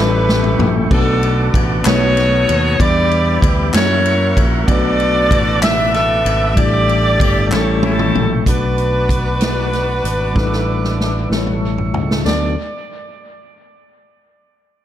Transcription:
Already playing: A1 A2 G3 A3 E4 G4 A4
0.00 C#4 A4 B4 E5 G5 C#6
0.29 snare
0.44 mid tom
0.59 A#1, floor tom
0.90 B1 B2 A3 B3 D4 F#4 A4 B4 F#5 A5 D6, kick, crash
1.23 ride bell
1.54 A1, kick, ride bell
1.84 B1 B2 A3 B3 D#4 F#4 A4 B4 C#5 D#6, snare, clap, ride bell
2.17 snare, ride bell
2.49 D#2, ride bell
2.79 E2 E3 G3 B3 D4 E4 G4 B4 D5 E5 G5 D6, kick, ride bell
3.11 ride bell
3.42 D2, kick, ride bell
3.72 F#2 A#3 C#4 E4 F#4 A#4 C#5 E5 F#5 C#6, snare, clap, ride bell
4.05 ride bell
4.37 A#1, kick, ride bell
4.64 A3 B3 D4 A4 B4 D5 A5 D6
4.68 B1 B2 F#4 B4, kick, ride bell
5.00 ride bell
5.31 A1, kick, ride bell
5.62 E5, snare, clap, ride bell
5.94 A4 E5, snare, ride bell
6.25 G#1, ride bell
6.54 A1 A2 G3 A3 D4 E4 G4 A4 D5 E5 G5, kick, ride bell
6.89 ride bell
7.20 G1 G4, kick, ride bell
7.49 A1 A2 G3 A3 C#4 E4 G4 A4 C#5, snare, clap
7.53 C#6
7.83 C#4 E4 A4, high tom
7.99 mid tom
8.15 A#1, mid tom
8.42 B1 B2 A3 D4
8.46 D4 F#4 B4 F#5 A5 D6, kick, closed hi-hat
8.78 closed hi-hat
9.09 kick, closed hi-hat
9.41 snare, closed hi-hat
9.73 snare, closed hi-hat
10.04 G#1, closed hi-hat
10.33 A1 A2 G3 C#4 E4 A4, kick
10.37 D4 A4 D5 E5, snare
10.53 snare
10.84 snare
11.00 snare
11.28 A1 A2 G3 B3 E4 C#6, snare
11.32 A4 C#5
11.47 mid tom
11.78 floor tom
11.94 C#2, floor tom
12.11 snare
12.25 D2 F#3 B3 D4 F#4 A4 D5, snare, splash

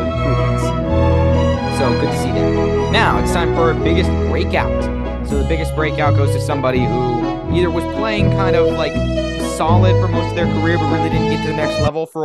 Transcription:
Already playing: E3 B3 E4 B4 E5
0.13 B1 B2 C#6
0.38 E4 B4
0.62 E4 B4 B5
0.68 E3
0.72 B3
0.77 D#4
0.82 B4 A5
0.86 E1 E2 C#5
1.11 D#4 B4
1.33 D#4 B4 B5
1.58 E1 E2 B4 G#5
1.83 D#4 B4
2.07 D#4 B4 F#5
2.13 E3
2.18 B3
2.22 E4
2.26 G#4
2.31 E1 E2 E5
2.56 E4 B4
2.80 E4 B4 B5
2.86 B2
2.90 C#4
2.95 D#4
2.99 F#4 A5
3.04 B1 B2 F#4
3.29 D#4 C#5
3.54 D#4 C#5 F#5
3.61 E3
3.66 B3
3.70 E4
3.75 G#4
3.79 E1 E2 G#4 E5
4.04 E4 G#4
4.30 E4 G#4
4.55 B1 B2 C#5
4.80 E4 G#4 B4
5.05 E4 G#4 C#5
5.29 C#2 C#3 G#4, triangle
5.54 C#4
5.78 C#4 D#4 E4 C#5 G#5
6.02 G#1 G#2 C#4
6.26 G#4 B4
6.50 C#4 E4 A4 G#5
6.75 E1 E2 E3 G#4
6.99 E4
7.23 C#4 E4 F#4 G#5
7.47 E1 E2 E4
7.73 C#5
7.96 C#4 E4 G#5
8.19 E1 E2 E3 B4
8.45 E4
8.69 B3 E4 F#4 E5 G#5
8.93 B1 B2 E4
9.18 B4 D#5
9.42 B3 E4 C#5 G#5
9.67 G#1 G#2 B4
9.75 A4
9.81 B4
9.92 B3
10.15 B3 C#4 E4 A4 B5
10.40 G#1 G#2 B3 G#4
10.65 G#4
10.89 B3 E4 B5
11.12 A1 A2 A4
11.39 A3
11.61 B3 C#4 E4 D#5 A5
11.85 E1 E2

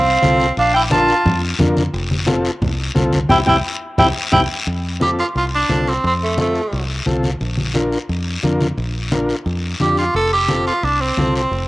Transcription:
Already playing: C2 C4 F5
0.22 C2 C4 F4 A4, high conga, short guiro
0.40 short guiro
0.57 A#1 D4 F5, high conga, long guiro
0.74 E4 G5
0.90 D4 F4 A#4 A5, high conga, short guiro
1.09 short guiro
1.25 F2, high conga, low conga, long guiro
1.59 F2 D4 F4 A#4, high conga, low conga, short guiro
1.77 high conga, short guiro
1.93 F1, high conga, long guiro
2.11 high conga
2.26 C4 F4 A4, high conga, short guiro
2.45 short guiro
2.62 C2, high conga, low conga, long guiro
2.95 C2 C4 F4 A4, high conga, short guiro
3.13 high conga, short guiro
3.29 C2 C4 E4 G4 G5, low conga, long guiro
3.46 C2 C4 E4 G4 G5, low conga, long guiro
3.98 C2 C4 E4 G4 G5, low conga, long guiro
4.32 C2 C4 E4 G4 G5, low conga
4.67 F2, high conga, long guiro
5.00 C4 F4 G4 A4, high conga, short guiro
5.19 F4, short guiro
5.35 C2 F4, high conga, long guiro
5.55 D4
5.69 C2 C4 F4 A4, high conga, short guiro
5.87 C4, short guiro
6.04 F2 C4, high conga, long guiro
6.23 A3
6.37 A3 C4 F4 A4, high conga, short guiro
6.55 short guiro
6.72 C2, high conga, long guiro
7.06 C2 C4 F4 A4, high conga, short guiro
7.23 high conga, short guiro
7.40 A#1, high conga, long guiro
7.57 high conga
7.74 D4 F4 A#4, high conga, short guiro
7.92 short guiro
8.09 F2, high conga, long guiro
8.43 F2 D4 F4 A#4, high conga, short guiro
8.61 high conga, short guiro
8.77 A#1, high conga, long guiro
9.12 D4 F4 A#4, high conga, short guiro
9.29 short guiro
9.46 F2, high conga, long guiro
9.80 F2 D4 F4 G4, high conga, short guiro
9.97 F4, short guiro
10.14 F1 A4, high conga, long guiro
10.33 G4
10.49 C4 F4 A4, high conga, short guiro
10.67 F4, short guiro
10.83 C2 D4, high conga, long guiro
11.01 C4
11.17 C2 C4 F4 A4, high conga, short guiro
11.36 C4, short guiro
11.51 F1, high conga, long guiro

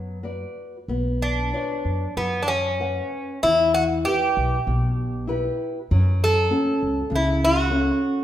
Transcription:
Already playing: F#2 F#3 B3
0.23 F#4 B4 D5
0.88 B1 B3
1.22 D4
1.53 B4 C#5 D5
1.85 F#2
2.17 F#2 F#3 B3
2.43 D4
2.48 C#4
2.80 B4 C#5 F#5
3.43 E2 E3 E4
3.74 F#4
4.05 E4 G4 B4
4.37 B1
4.67 B1 B2
5.27 E4 G4 B4
5.91 F#2 F#3
6.24 A4
6.50 C#4 F#4 A4
6.83 C#2
7.10 C#2 C#3
7.15 E4
7.45 F#4
7.70 C#4 F#4 A4

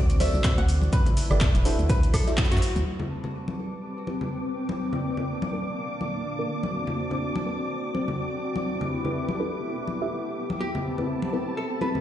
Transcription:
Already playing: D2 C4 D4 F#4 A4 C5 D5
0.10 closed hi-hat, shaker
0.20 D4 F#4 A4 C5 D5 E5, open hi-hat, high conga, shaker
0.33 C2, low conga, shaker
0.44 kick, snare, clap, closed hi-hat, shaker
0.58 D2 F#5, closed hi-hat
0.68 open hi-hat, shaker
0.82 high conga, shaker
0.93 A3 E4 B4, kick, closed hi-hat, shaker
1.06 closed hi-hat, low conga, shaker
1.17 open hi-hat, shaker
1.31 G1 E4 G4 A4 B4 D5, low conga, high woodblock, shaker
1.41 kick, snare, clap, closed hi-hat, shaker
1.55 E1, closed hi-hat, high conga, shaker
1.65 D4 E4 F#4 A4 C5, open hi-hat, shaker
1.79 D2, closed hi-hat, shaker
1.89 F#3 B4 C5, kick, closed hi-hat, shaker
2.03 closed hi-hat, shaker
2.13 A4, kick, open hi-hat, high conga, high woodblock, shaker
2.27 D4 E4 F#4 A4 E5, snare, closed hi-hat, shaker
2.37 kick, snare, clap, closed hi-hat, shaker
2.45 snare, shaker
2.52 F#2 F#4, snare, closed hi-hat, shaker
2.57 snare, shaker
2.62 open hi-hat, shaker
2.76 D2, closed hi-hat, high conga, shaker
2.86 G3 C4 B4 A5 D6
2.95 B4
3.00 A5, low conga
3.24 C4 E4 G4 A4 B4, low conga
3.46 G5, high conga
3.59 C4 E4 G4 A4 B4
4.07 C4 E4 G4 A4 B4, high conga
4.21 low conga
4.69 high conga
4.80 A#3 D4 D5
4.89 F5, low conga
5.01 A#3
5.17 A#3 D4 F4 A4 A#4, low conga
5.42 high conga
5.52 A#3 D4 F4 A4 A#4
6.01 A#3 D4 F4 A4 A#4, high conga
6.39 A#3 D4 F4 A4 A#4
6.49 C4 F#4
6.63 F#4, high conga
6.76 D5
6.87 low conga
7.11 C4 D4 F#4 A4 C5, low conga
7.36 high conga
7.46 C4 D4 F#4 A4 B4
7.94 C4 D4 F#4 A4 C5, high conga
8.08 low conga
8.56 high conga
8.67 A3 B3 E4 G4 B4
8.81 low conga
9.01 G4
9.05 D4 E4 G4 A4 B4, low conga
9.22 E5
9.29 high conga
9.39 D4 E4 G4 A4 B4
9.87 high conga
10.02 D4 E4 G4 A4 E5
10.50 high conga
10.60 A3 C4 G4 A5 B5
10.75 low conga
10.82 A4
10.88 B5
10.96 C4 E4 G4 A4 B4 G5, low conga
11.22 high conga
11.33 C4 E4 G4 A4 B4
11.57 A4
11.81 C4 E4 G4 A4 B4, high conga
11.95 low conga

